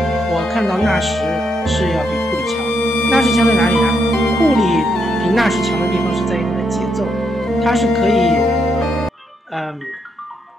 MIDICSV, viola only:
0, 0, Header, 1, 2, 480
1, 0, Start_track
1, 0, Key_signature, -2, "major"
1, 0, Tempo, 847458
1, 931, Tempo, 828729
1, 1414, Time_signature, 3, 2, 24, 8
1, 3811, Tempo, 882353
1, 5155, End_track
2, 0, Start_track
2, 0, Title_t, "Viola"
2, 0, Program_c, 0, 41
2, 0, Note_on_c, 0, 57, 35
2, 213, Note_off_c, 0, 57, 0
2, 224, Note_on_c, 0, 57, 32
2, 692, Note_off_c, 0, 57, 0
2, 705, Note_on_c, 0, 57, 36
2, 1167, Note_off_c, 0, 57, 0
2, 1179, Note_on_c, 0, 57, 36
2, 1413, Note_off_c, 0, 57, 0
2, 1420, Note_on_c, 0, 58, 47
2, 2826, Note_off_c, 0, 58, 0
2, 2848, Note_on_c, 0, 57, 39
2, 4260, Note_off_c, 0, 57, 0
2, 4282, Note_on_c, 0, 58, 41
2, 4765, Note_on_c, 0, 60, 37
2, 4773, Note_off_c, 0, 58, 0
2, 5007, Note_on_c, 0, 62, 31
2, 5015, Note_off_c, 0, 60, 0
2, 5155, Note_off_c, 0, 62, 0
2, 5155, End_track
0, 0, End_of_file